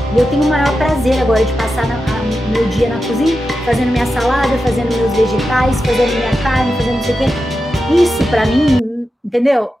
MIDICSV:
0, 0, Header, 1, 6, 480
1, 0, Start_track
1, 0, Tempo, 472441
1, 184, Time_signature, 4, 2, 24, 8
1, 8934, End_track
2, 0, Start_track
2, 0, Title_t, "Lead electric guitar"
2, 0, Program_c, 0, 29
2, 5937, Note_on_c, 0, 71, 78
2, 6179, Note_on_c, 0, 74, 82
2, 6193, Note_off_c, 0, 71, 0
2, 6650, Note_off_c, 0, 74, 0
2, 6654, Note_on_c, 0, 76, 96
2, 6896, Note_off_c, 0, 76, 0
2, 6908, Note_on_c, 0, 76, 91
2, 7387, Note_off_c, 0, 76, 0
2, 7391, Note_on_c, 0, 74, 84
2, 7836, Note_off_c, 0, 74, 0
2, 7883, Note_on_c, 0, 70, 74
2, 8350, Note_on_c, 0, 75, 79
2, 8369, Note_off_c, 0, 70, 0
2, 8828, Note_off_c, 0, 75, 0
2, 8828, Note_on_c, 0, 74, 79
2, 8934, Note_off_c, 0, 74, 0
2, 8934, End_track
3, 0, Start_track
3, 0, Title_t, "Overdriven electric guitar"
3, 0, Program_c, 1, 29
3, 0, Note_on_c, 1, 48, 63
3, 0, Note_on_c, 1, 52, 64
3, 0, Note_on_c, 1, 55, 66
3, 0, Note_on_c, 1, 60, 74
3, 0, Note_on_c, 1, 64, 72
3, 0, Note_on_c, 1, 72, 73
3, 171, Note_off_c, 1, 48, 0
3, 178, Note_off_c, 1, 60, 0
3, 182, Note_off_c, 1, 52, 0
3, 182, Note_on_c, 1, 48, 80
3, 184, Note_off_c, 1, 72, 0
3, 186, Note_on_c, 1, 52, 75
3, 187, Note_off_c, 1, 55, 0
3, 192, Note_on_c, 1, 55, 77
3, 193, Note_on_c, 1, 60, 76
3, 198, Note_off_c, 1, 64, 0
3, 202, Note_on_c, 1, 64, 79
3, 210, Note_on_c, 1, 72, 81
3, 1372, Note_off_c, 1, 48, 0
3, 1372, Note_off_c, 1, 72, 0
3, 1378, Note_off_c, 1, 60, 0
3, 1385, Note_on_c, 1, 72, 66
3, 1388, Note_off_c, 1, 64, 0
3, 1392, Note_on_c, 1, 64, 66
3, 1399, Note_off_c, 1, 55, 0
3, 1400, Note_on_c, 1, 60, 59
3, 1402, Note_off_c, 1, 52, 0
3, 1403, Note_on_c, 1, 55, 60
3, 1407, Note_on_c, 1, 52, 59
3, 1411, Note_on_c, 1, 48, 57
3, 1609, Note_off_c, 1, 48, 0
3, 1612, Note_off_c, 1, 72, 0
3, 1620, Note_off_c, 1, 60, 0
3, 1621, Note_on_c, 1, 48, 60
3, 1628, Note_off_c, 1, 52, 0
3, 1630, Note_off_c, 1, 55, 0
3, 1632, Note_on_c, 1, 52, 61
3, 1634, Note_on_c, 1, 55, 65
3, 1637, Note_on_c, 1, 60, 59
3, 1640, Note_off_c, 1, 64, 0
3, 1644, Note_on_c, 1, 64, 76
3, 1651, Note_on_c, 1, 72, 68
3, 2092, Note_off_c, 1, 48, 0
3, 2100, Note_off_c, 1, 60, 0
3, 2101, Note_off_c, 1, 55, 0
3, 2105, Note_on_c, 1, 59, 76
3, 2107, Note_off_c, 1, 72, 0
3, 2114, Note_on_c, 1, 62, 80
3, 2122, Note_off_c, 1, 64, 0
3, 2126, Note_on_c, 1, 67, 82
3, 2130, Note_on_c, 1, 71, 89
3, 2145, Note_off_c, 1, 52, 0
3, 3311, Note_off_c, 1, 71, 0
3, 3315, Note_on_c, 1, 71, 66
3, 3320, Note_off_c, 1, 67, 0
3, 3324, Note_on_c, 1, 67, 59
3, 3325, Note_off_c, 1, 62, 0
3, 3329, Note_on_c, 1, 62, 67
3, 3335, Note_off_c, 1, 59, 0
3, 3339, Note_on_c, 1, 59, 53
3, 3541, Note_off_c, 1, 59, 0
3, 3545, Note_on_c, 1, 59, 61
3, 3550, Note_off_c, 1, 62, 0
3, 3554, Note_on_c, 1, 62, 67
3, 3557, Note_off_c, 1, 67, 0
3, 3561, Note_on_c, 1, 67, 70
3, 3568, Note_off_c, 1, 71, 0
3, 3572, Note_on_c, 1, 71, 70
3, 4022, Note_off_c, 1, 59, 0
3, 4026, Note_on_c, 1, 59, 76
3, 4037, Note_off_c, 1, 62, 0
3, 4041, Note_on_c, 1, 62, 82
3, 4042, Note_off_c, 1, 67, 0
3, 4046, Note_on_c, 1, 67, 88
3, 4049, Note_off_c, 1, 71, 0
3, 4053, Note_on_c, 1, 71, 88
3, 5216, Note_off_c, 1, 59, 0
3, 5224, Note_off_c, 1, 62, 0
3, 5226, Note_off_c, 1, 67, 0
3, 5227, Note_off_c, 1, 71, 0
3, 5239, Note_on_c, 1, 71, 64
3, 5246, Note_on_c, 1, 67, 65
3, 5256, Note_on_c, 1, 62, 63
3, 5264, Note_on_c, 1, 59, 61
3, 5462, Note_off_c, 1, 71, 0
3, 5466, Note_off_c, 1, 59, 0
3, 5466, Note_off_c, 1, 67, 0
3, 5471, Note_off_c, 1, 62, 0
3, 5478, Note_on_c, 1, 59, 65
3, 5489, Note_on_c, 1, 62, 70
3, 5499, Note_on_c, 1, 67, 65
3, 5507, Note_on_c, 1, 71, 67
3, 5941, Note_off_c, 1, 59, 0
3, 5947, Note_off_c, 1, 62, 0
3, 5951, Note_on_c, 1, 55, 84
3, 5952, Note_off_c, 1, 67, 0
3, 5956, Note_off_c, 1, 71, 0
3, 5964, Note_on_c, 1, 62, 88
3, 5971, Note_on_c, 1, 59, 88
3, 5980, Note_on_c, 1, 71, 99
3, 6664, Note_off_c, 1, 62, 0
3, 6666, Note_off_c, 1, 71, 0
3, 6667, Note_off_c, 1, 59, 0
3, 6678, Note_on_c, 1, 71, 79
3, 6684, Note_on_c, 1, 59, 84
3, 6695, Note_on_c, 1, 62, 67
3, 6698, Note_off_c, 1, 55, 0
3, 6702, Note_on_c, 1, 55, 62
3, 7858, Note_off_c, 1, 71, 0
3, 7859, Note_on_c, 1, 51, 87
3, 7861, Note_off_c, 1, 59, 0
3, 7862, Note_off_c, 1, 55, 0
3, 7866, Note_off_c, 1, 62, 0
3, 7867, Note_on_c, 1, 58, 87
3, 7874, Note_on_c, 1, 55, 88
3, 7884, Note_on_c, 1, 67, 88
3, 7886, Note_on_c, 1, 70, 102
3, 8568, Note_off_c, 1, 51, 0
3, 8568, Note_off_c, 1, 70, 0
3, 8571, Note_off_c, 1, 58, 0
3, 8574, Note_off_c, 1, 67, 0
3, 8575, Note_off_c, 1, 55, 0
3, 8581, Note_on_c, 1, 70, 89
3, 8586, Note_on_c, 1, 67, 86
3, 8591, Note_on_c, 1, 55, 75
3, 8601, Note_on_c, 1, 58, 68
3, 8602, Note_on_c, 1, 51, 70
3, 8934, Note_off_c, 1, 51, 0
3, 8934, Note_off_c, 1, 55, 0
3, 8934, Note_off_c, 1, 58, 0
3, 8934, Note_off_c, 1, 67, 0
3, 8934, Note_off_c, 1, 70, 0
3, 8934, End_track
4, 0, Start_track
4, 0, Title_t, "Twelve-string acoustic guitar"
4, 0, Program_c, 2, 25
4, 0, Note_on_c, 2, 55, 43
4, 0, Note_on_c, 2, 60, 45
4, 0, Note_on_c, 2, 62, 48
4, 0, Note_on_c, 2, 67, 50
4, 182, Note_off_c, 2, 55, 0
4, 183, Note_off_c, 2, 67, 0
4, 187, Note_off_c, 2, 60, 0
4, 189, Note_on_c, 2, 48, 78
4, 190, Note_off_c, 2, 62, 0
4, 194, Note_on_c, 2, 55, 69
4, 195, Note_on_c, 2, 52, 77
4, 200, Note_on_c, 2, 60, 76
4, 206, Note_on_c, 2, 62, 89
4, 206, Note_on_c, 2, 67, 79
4, 668, Note_off_c, 2, 48, 0
4, 668, Note_off_c, 2, 55, 0
4, 668, Note_off_c, 2, 60, 0
4, 672, Note_on_c, 2, 55, 56
4, 680, Note_on_c, 2, 60, 55
4, 686, Note_off_c, 2, 62, 0
4, 690, Note_on_c, 2, 62, 66
4, 694, Note_off_c, 2, 67, 0
4, 698, Note_on_c, 2, 67, 63
4, 720, Note_off_c, 2, 52, 0
4, 902, Note_off_c, 2, 67, 0
4, 910, Note_off_c, 2, 55, 0
4, 913, Note_off_c, 2, 60, 0
4, 914, Note_on_c, 2, 67, 51
4, 918, Note_off_c, 2, 62, 0
4, 929, Note_on_c, 2, 62, 43
4, 934, Note_on_c, 2, 60, 43
4, 942, Note_on_c, 2, 55, 38
4, 1145, Note_off_c, 2, 55, 0
4, 1149, Note_on_c, 2, 48, 75
4, 1151, Note_off_c, 2, 60, 0
4, 1151, Note_off_c, 2, 67, 0
4, 1152, Note_off_c, 2, 62, 0
4, 1155, Note_on_c, 2, 52, 77
4, 1157, Note_on_c, 2, 55, 81
4, 1163, Note_on_c, 2, 60, 81
4, 1164, Note_on_c, 2, 62, 75
4, 1172, Note_on_c, 2, 67, 92
4, 1624, Note_off_c, 2, 55, 0
4, 1628, Note_on_c, 2, 55, 53
4, 1629, Note_off_c, 2, 60, 0
4, 1630, Note_off_c, 2, 48, 0
4, 1641, Note_on_c, 2, 60, 64
4, 1642, Note_off_c, 2, 62, 0
4, 1646, Note_on_c, 2, 62, 59
4, 1654, Note_off_c, 2, 67, 0
4, 1658, Note_on_c, 2, 67, 68
4, 1677, Note_off_c, 2, 52, 0
4, 2103, Note_on_c, 2, 47, 73
4, 2104, Note_off_c, 2, 55, 0
4, 2106, Note_on_c, 2, 52, 79
4, 2108, Note_on_c, 2, 55, 73
4, 2110, Note_off_c, 2, 60, 0
4, 2114, Note_on_c, 2, 59, 78
4, 2115, Note_off_c, 2, 62, 0
4, 2117, Note_off_c, 2, 67, 0
4, 2119, Note_on_c, 2, 62, 77
4, 2121, Note_on_c, 2, 67, 83
4, 2586, Note_off_c, 2, 55, 0
4, 2588, Note_off_c, 2, 47, 0
4, 2589, Note_off_c, 2, 52, 0
4, 2590, Note_on_c, 2, 55, 59
4, 2603, Note_off_c, 2, 59, 0
4, 2607, Note_on_c, 2, 59, 57
4, 2608, Note_off_c, 2, 62, 0
4, 2612, Note_on_c, 2, 62, 63
4, 2618, Note_off_c, 2, 67, 0
4, 2622, Note_on_c, 2, 67, 67
4, 2823, Note_off_c, 2, 67, 0
4, 2830, Note_off_c, 2, 62, 0
4, 2831, Note_off_c, 2, 55, 0
4, 2835, Note_on_c, 2, 67, 53
4, 2840, Note_off_c, 2, 59, 0
4, 2842, Note_on_c, 2, 62, 48
4, 2852, Note_on_c, 2, 59, 42
4, 2862, Note_on_c, 2, 55, 42
4, 3074, Note_off_c, 2, 55, 0
4, 3074, Note_off_c, 2, 67, 0
4, 3075, Note_off_c, 2, 59, 0
4, 3075, Note_on_c, 2, 47, 72
4, 3077, Note_off_c, 2, 62, 0
4, 3079, Note_on_c, 2, 52, 71
4, 3086, Note_on_c, 2, 55, 72
4, 3087, Note_on_c, 2, 59, 83
4, 3089, Note_on_c, 2, 62, 82
4, 3097, Note_on_c, 2, 67, 80
4, 3545, Note_off_c, 2, 55, 0
4, 3549, Note_on_c, 2, 55, 57
4, 3555, Note_off_c, 2, 47, 0
4, 3557, Note_off_c, 2, 52, 0
4, 3561, Note_off_c, 2, 59, 0
4, 3565, Note_on_c, 2, 59, 52
4, 3569, Note_off_c, 2, 62, 0
4, 3573, Note_on_c, 2, 62, 65
4, 3578, Note_off_c, 2, 67, 0
4, 3582, Note_on_c, 2, 67, 65
4, 3792, Note_off_c, 2, 55, 0
4, 3796, Note_off_c, 2, 67, 0
4, 3799, Note_off_c, 2, 59, 0
4, 3803, Note_off_c, 2, 62, 0
4, 3809, Note_on_c, 2, 67, 49
4, 3820, Note_on_c, 2, 62, 43
4, 3833, Note_on_c, 2, 59, 43
4, 3840, Note_on_c, 2, 55, 38
4, 4040, Note_off_c, 2, 55, 0
4, 4041, Note_off_c, 2, 67, 0
4, 4042, Note_on_c, 2, 47, 68
4, 4045, Note_off_c, 2, 59, 0
4, 4047, Note_off_c, 2, 62, 0
4, 4049, Note_on_c, 2, 52, 76
4, 4052, Note_on_c, 2, 55, 76
4, 4057, Note_on_c, 2, 59, 82
4, 4063, Note_on_c, 2, 67, 88
4, 4064, Note_on_c, 2, 62, 82
4, 4515, Note_off_c, 2, 55, 0
4, 4518, Note_off_c, 2, 47, 0
4, 4522, Note_off_c, 2, 52, 0
4, 4526, Note_off_c, 2, 59, 0
4, 4528, Note_on_c, 2, 55, 53
4, 4529, Note_off_c, 2, 62, 0
4, 4529, Note_off_c, 2, 67, 0
4, 4537, Note_on_c, 2, 59, 63
4, 4546, Note_on_c, 2, 62, 64
4, 4555, Note_on_c, 2, 67, 65
4, 4751, Note_off_c, 2, 67, 0
4, 4761, Note_off_c, 2, 55, 0
4, 4763, Note_on_c, 2, 67, 48
4, 4764, Note_off_c, 2, 62, 0
4, 4766, Note_off_c, 2, 59, 0
4, 4777, Note_on_c, 2, 62, 48
4, 4787, Note_on_c, 2, 59, 47
4, 4796, Note_on_c, 2, 55, 42
4, 4999, Note_off_c, 2, 67, 0
4, 5003, Note_on_c, 2, 47, 71
4, 5006, Note_off_c, 2, 55, 0
4, 5006, Note_off_c, 2, 62, 0
4, 5007, Note_off_c, 2, 59, 0
4, 5012, Note_on_c, 2, 52, 75
4, 5018, Note_on_c, 2, 55, 74
4, 5019, Note_on_c, 2, 59, 79
4, 5022, Note_on_c, 2, 62, 79
4, 5030, Note_on_c, 2, 67, 86
4, 5464, Note_off_c, 2, 55, 0
4, 5476, Note_on_c, 2, 55, 55
4, 5479, Note_off_c, 2, 47, 0
4, 5481, Note_off_c, 2, 59, 0
4, 5482, Note_off_c, 2, 62, 0
4, 5483, Note_off_c, 2, 52, 0
4, 5492, Note_off_c, 2, 67, 0
4, 5493, Note_on_c, 2, 59, 57
4, 5494, Note_on_c, 2, 62, 54
4, 5506, Note_on_c, 2, 67, 64
4, 5952, Note_off_c, 2, 55, 0
4, 5955, Note_on_c, 2, 43, 69
4, 5958, Note_off_c, 2, 59, 0
4, 5960, Note_off_c, 2, 62, 0
4, 5960, Note_off_c, 2, 67, 0
4, 5962, Note_on_c, 2, 50, 69
4, 5964, Note_on_c, 2, 55, 78
4, 5971, Note_on_c, 2, 59, 73
4, 5972, Note_on_c, 2, 62, 78
4, 5972, Note_on_c, 2, 67, 77
4, 6180, Note_off_c, 2, 67, 0
4, 6192, Note_on_c, 2, 67, 49
4, 6194, Note_off_c, 2, 43, 0
4, 6194, Note_off_c, 2, 62, 0
4, 6198, Note_off_c, 2, 50, 0
4, 6199, Note_off_c, 2, 55, 0
4, 6202, Note_off_c, 2, 59, 0
4, 6206, Note_on_c, 2, 62, 44
4, 6215, Note_on_c, 2, 59, 46
4, 6217, Note_on_c, 2, 55, 43
4, 6421, Note_off_c, 2, 55, 0
4, 6424, Note_off_c, 2, 59, 0
4, 6433, Note_off_c, 2, 67, 0
4, 6434, Note_on_c, 2, 55, 53
4, 6436, Note_on_c, 2, 59, 55
4, 6440, Note_off_c, 2, 62, 0
4, 6454, Note_on_c, 2, 62, 58
4, 6457, Note_on_c, 2, 67, 56
4, 6657, Note_off_c, 2, 67, 0
4, 6663, Note_off_c, 2, 62, 0
4, 6669, Note_on_c, 2, 67, 47
4, 6673, Note_off_c, 2, 55, 0
4, 6674, Note_off_c, 2, 59, 0
4, 6675, Note_on_c, 2, 62, 44
4, 6692, Note_on_c, 2, 59, 45
4, 6696, Note_on_c, 2, 55, 41
4, 7140, Note_off_c, 2, 67, 0
4, 7153, Note_off_c, 2, 62, 0
4, 7153, Note_on_c, 2, 67, 55
4, 7162, Note_off_c, 2, 59, 0
4, 7163, Note_off_c, 2, 55, 0
4, 7164, Note_on_c, 2, 62, 47
4, 7175, Note_on_c, 2, 59, 45
4, 7181, Note_on_c, 2, 55, 39
4, 7379, Note_off_c, 2, 55, 0
4, 7391, Note_off_c, 2, 59, 0
4, 7391, Note_on_c, 2, 55, 59
4, 7392, Note_off_c, 2, 67, 0
4, 7397, Note_off_c, 2, 62, 0
4, 7403, Note_on_c, 2, 59, 59
4, 7410, Note_on_c, 2, 62, 63
4, 7422, Note_on_c, 2, 67, 61
4, 7870, Note_off_c, 2, 55, 0
4, 7876, Note_off_c, 2, 59, 0
4, 7877, Note_on_c, 2, 51, 65
4, 7879, Note_off_c, 2, 62, 0
4, 7885, Note_off_c, 2, 67, 0
4, 7890, Note_on_c, 2, 55, 79
4, 7892, Note_on_c, 2, 58, 73
4, 7896, Note_on_c, 2, 63, 75
4, 7899, Note_on_c, 2, 67, 73
4, 8098, Note_off_c, 2, 67, 0
4, 8110, Note_on_c, 2, 67, 47
4, 8112, Note_off_c, 2, 63, 0
4, 8113, Note_off_c, 2, 51, 0
4, 8119, Note_off_c, 2, 55, 0
4, 8120, Note_off_c, 2, 58, 0
4, 8124, Note_on_c, 2, 63, 46
4, 8139, Note_on_c, 2, 58, 43
4, 8341, Note_off_c, 2, 58, 0
4, 8343, Note_on_c, 2, 55, 59
4, 8349, Note_off_c, 2, 67, 0
4, 8352, Note_off_c, 2, 63, 0
4, 8353, Note_on_c, 2, 58, 56
4, 8364, Note_on_c, 2, 63, 59
4, 8370, Note_on_c, 2, 67, 62
4, 8581, Note_off_c, 2, 67, 0
4, 8585, Note_off_c, 2, 55, 0
4, 8590, Note_off_c, 2, 58, 0
4, 8593, Note_on_c, 2, 67, 48
4, 8595, Note_off_c, 2, 63, 0
4, 8607, Note_on_c, 2, 63, 49
4, 8614, Note_on_c, 2, 58, 41
4, 8934, Note_off_c, 2, 58, 0
4, 8934, Note_off_c, 2, 63, 0
4, 8934, Note_off_c, 2, 67, 0
4, 8934, End_track
5, 0, Start_track
5, 0, Title_t, "Upright bass"
5, 0, Program_c, 3, 32
5, 0, Note_on_c, 3, 36, 75
5, 164, Note_off_c, 3, 36, 0
5, 183, Note_on_c, 3, 36, 73
5, 865, Note_off_c, 3, 36, 0
5, 901, Note_on_c, 3, 36, 74
5, 1826, Note_off_c, 3, 36, 0
5, 1865, Note_on_c, 3, 36, 70
5, 2087, Note_off_c, 3, 36, 0
5, 2105, Note_on_c, 3, 35, 80
5, 2789, Note_off_c, 3, 35, 0
5, 2829, Note_on_c, 3, 35, 72
5, 3751, Note_off_c, 3, 35, 0
5, 3788, Note_on_c, 3, 35, 72
5, 4010, Note_off_c, 3, 35, 0
5, 4023, Note_on_c, 3, 35, 76
5, 4708, Note_off_c, 3, 35, 0
5, 4745, Note_on_c, 3, 35, 70
5, 5189, Note_off_c, 3, 35, 0
5, 5248, Note_on_c, 3, 35, 65
5, 5458, Note_off_c, 3, 35, 0
5, 5489, Note_on_c, 3, 33, 66
5, 5699, Note_off_c, 3, 33, 0
5, 5718, Note_on_c, 3, 31, 72
5, 5932, Note_off_c, 3, 31, 0
5, 5944, Note_on_c, 3, 31, 80
5, 6388, Note_off_c, 3, 31, 0
5, 6422, Note_on_c, 3, 31, 87
5, 6646, Note_off_c, 3, 31, 0
5, 6660, Note_on_c, 3, 43, 82
5, 6885, Note_off_c, 3, 43, 0
5, 6905, Note_on_c, 3, 28, 86
5, 7127, Note_off_c, 3, 28, 0
5, 7158, Note_on_c, 3, 31, 93
5, 7374, Note_off_c, 3, 31, 0
5, 7388, Note_on_c, 3, 38, 81
5, 7827, Note_off_c, 3, 38, 0
5, 7863, Note_on_c, 3, 39, 83
5, 8304, Note_off_c, 3, 39, 0
5, 8339, Note_on_c, 3, 39, 79
5, 8562, Note_off_c, 3, 39, 0
5, 8583, Note_on_c, 3, 39, 94
5, 8804, Note_off_c, 3, 39, 0
5, 8819, Note_on_c, 3, 43, 84
5, 8934, Note_off_c, 3, 43, 0
5, 8934, End_track
6, 0, Start_track
6, 0, Title_t, "Drums"
6, 184, Note_on_c, 9, 36, 90
6, 184, Note_on_c, 9, 42, 70
6, 285, Note_off_c, 9, 42, 0
6, 286, Note_off_c, 9, 36, 0
6, 425, Note_on_c, 9, 42, 52
6, 527, Note_off_c, 9, 42, 0
6, 666, Note_on_c, 9, 42, 68
6, 672, Note_on_c, 9, 37, 88
6, 767, Note_off_c, 9, 42, 0
6, 773, Note_off_c, 9, 37, 0
6, 899, Note_on_c, 9, 42, 53
6, 903, Note_on_c, 9, 36, 73
6, 1001, Note_off_c, 9, 42, 0
6, 1004, Note_off_c, 9, 36, 0
6, 1136, Note_on_c, 9, 42, 66
6, 1238, Note_off_c, 9, 42, 0
6, 1379, Note_on_c, 9, 42, 53
6, 1481, Note_off_c, 9, 42, 0
6, 1619, Note_on_c, 9, 42, 70
6, 1625, Note_on_c, 9, 37, 90
6, 1721, Note_off_c, 9, 42, 0
6, 1727, Note_off_c, 9, 37, 0
6, 1863, Note_on_c, 9, 36, 71
6, 1866, Note_on_c, 9, 42, 45
6, 1965, Note_off_c, 9, 36, 0
6, 1968, Note_off_c, 9, 42, 0
6, 2105, Note_on_c, 9, 36, 90
6, 2111, Note_on_c, 9, 42, 68
6, 2207, Note_off_c, 9, 36, 0
6, 2212, Note_off_c, 9, 42, 0
6, 2351, Note_on_c, 9, 42, 50
6, 2452, Note_off_c, 9, 42, 0
6, 2589, Note_on_c, 9, 42, 61
6, 2595, Note_on_c, 9, 37, 88
6, 2691, Note_off_c, 9, 42, 0
6, 2697, Note_off_c, 9, 37, 0
6, 2825, Note_on_c, 9, 36, 69
6, 2830, Note_on_c, 9, 42, 52
6, 2927, Note_off_c, 9, 36, 0
6, 2931, Note_off_c, 9, 42, 0
6, 3067, Note_on_c, 9, 42, 62
6, 3169, Note_off_c, 9, 42, 0
6, 3312, Note_on_c, 9, 42, 47
6, 3413, Note_off_c, 9, 42, 0
6, 3547, Note_on_c, 9, 42, 68
6, 3553, Note_on_c, 9, 37, 91
6, 3648, Note_off_c, 9, 42, 0
6, 3654, Note_off_c, 9, 37, 0
6, 3787, Note_on_c, 9, 36, 73
6, 3789, Note_on_c, 9, 42, 48
6, 3889, Note_off_c, 9, 36, 0
6, 3891, Note_off_c, 9, 42, 0
6, 4024, Note_on_c, 9, 42, 69
6, 4027, Note_on_c, 9, 36, 97
6, 4126, Note_off_c, 9, 42, 0
6, 4129, Note_off_c, 9, 36, 0
6, 4268, Note_on_c, 9, 42, 52
6, 4370, Note_off_c, 9, 42, 0
6, 4505, Note_on_c, 9, 42, 72
6, 4511, Note_on_c, 9, 37, 88
6, 4606, Note_off_c, 9, 42, 0
6, 4612, Note_off_c, 9, 37, 0
6, 4743, Note_on_c, 9, 42, 58
6, 4747, Note_on_c, 9, 36, 70
6, 4845, Note_off_c, 9, 42, 0
6, 4848, Note_off_c, 9, 36, 0
6, 4985, Note_on_c, 9, 42, 67
6, 5086, Note_off_c, 9, 42, 0
6, 5221, Note_on_c, 9, 42, 52
6, 5323, Note_off_c, 9, 42, 0
6, 5465, Note_on_c, 9, 38, 48
6, 5566, Note_off_c, 9, 38, 0
6, 5692, Note_on_c, 9, 45, 68
6, 5794, Note_off_c, 9, 45, 0
6, 5825, Note_on_c, 9, 43, 65
6, 5927, Note_off_c, 9, 43, 0
6, 5939, Note_on_c, 9, 49, 97
6, 5944, Note_on_c, 9, 36, 96
6, 6041, Note_off_c, 9, 49, 0
6, 6045, Note_off_c, 9, 36, 0
6, 6181, Note_on_c, 9, 42, 60
6, 6282, Note_off_c, 9, 42, 0
6, 6424, Note_on_c, 9, 36, 67
6, 6427, Note_on_c, 9, 42, 77
6, 6433, Note_on_c, 9, 38, 94
6, 6526, Note_off_c, 9, 36, 0
6, 6528, Note_off_c, 9, 42, 0
6, 6534, Note_off_c, 9, 38, 0
6, 6664, Note_on_c, 9, 42, 59
6, 6666, Note_on_c, 9, 36, 82
6, 6766, Note_off_c, 9, 42, 0
6, 6768, Note_off_c, 9, 36, 0
6, 6906, Note_on_c, 9, 36, 92
6, 6910, Note_on_c, 9, 42, 76
6, 7008, Note_off_c, 9, 36, 0
6, 7012, Note_off_c, 9, 42, 0
6, 7146, Note_on_c, 9, 42, 64
6, 7248, Note_off_c, 9, 42, 0
6, 7385, Note_on_c, 9, 36, 73
6, 7389, Note_on_c, 9, 42, 83
6, 7395, Note_on_c, 9, 38, 102
6, 7487, Note_off_c, 9, 36, 0
6, 7491, Note_off_c, 9, 42, 0
6, 7497, Note_off_c, 9, 38, 0
6, 7626, Note_on_c, 9, 42, 57
6, 7727, Note_off_c, 9, 42, 0
6, 7863, Note_on_c, 9, 36, 107
6, 7866, Note_on_c, 9, 42, 91
6, 7964, Note_off_c, 9, 36, 0
6, 7967, Note_off_c, 9, 42, 0
6, 8101, Note_on_c, 9, 42, 67
6, 8202, Note_off_c, 9, 42, 0
6, 8338, Note_on_c, 9, 42, 87
6, 8340, Note_on_c, 9, 36, 72
6, 8345, Note_on_c, 9, 38, 100
6, 8440, Note_off_c, 9, 42, 0
6, 8442, Note_off_c, 9, 36, 0
6, 8446, Note_off_c, 9, 38, 0
6, 8579, Note_on_c, 9, 42, 66
6, 8580, Note_on_c, 9, 36, 81
6, 8681, Note_off_c, 9, 42, 0
6, 8682, Note_off_c, 9, 36, 0
6, 8818, Note_on_c, 9, 36, 93
6, 8818, Note_on_c, 9, 42, 88
6, 8919, Note_off_c, 9, 42, 0
6, 8920, Note_off_c, 9, 36, 0
6, 8934, End_track
0, 0, End_of_file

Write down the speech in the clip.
E eu tenho o maior prazer agora de passar na, a, meu dia na cozinha, fazendo minha salada, fazendo meus vegetais, fazendo minha carne, fazendo não sei o quê. Isso, para mim, entendeu?